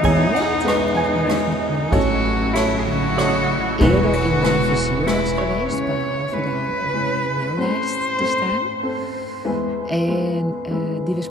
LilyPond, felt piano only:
<<
  \new Staff \with { instrumentName = "Felt piano" } { \time 3/4 \key e \major \tempo 4 = 96 << { <gis' e''>4. gis''4 r8 | r2. | r2. | r2. |
r2. | r2. | } \\ { <gis gis' cis''>8 r8 <gis gis' b'>8 r8 <gis dis' dis''>8 r8 | <a fis' cis''>8 r8 <a fis' cis''>8 r8 <a fis' cis''>8 r8 | <gis e' b'>8 r8 <gis e' b'>8 r8 <gis e' b'>8 r8 | <gis e' cis''>8 r8 <gis e' cis''>8 r8 <gis e' cis''>8 r8 |
<a c' c''>8 r8 <a c' c''>8 r8 <a c' c''>8 r8 | <gis e' b'>8 r8 <gis e' b'>8 r8 <gis e' b'>8 r8 | } >> }
  \new Staff \with { instrumentName = "Felt piano" } { \clef bass \time 3/4 \key e \major <e, e>2. | <a,, a,>2. | <e, e>2. | <cis, cis>2. |
<a,, a,>2. | <e, e>2. | }
>>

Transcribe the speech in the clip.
nooit, echt maar echt nog nooit, uh, eerder in mijn vizier was geweest, behalve dan op mijn maillijst te staan. En uh, die wist